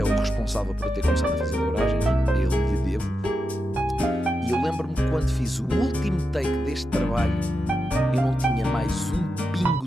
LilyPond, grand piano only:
\new Staff \with { instrumentName = "Grand piano" } { \time 4/4 \key c \minor \tempo 4 = 122 ees''4. d''8 \tuplet 3/2 { c''8 d''8 c''8 } bes'8 ees''8 | e''8 c''8 r2 r8 aes''8 | f''8 g''8 aes''8 r2 r8 | r2. r8 g''8 |
<d'' ees''>8 f''8 g''8 r2 ces'''8 | }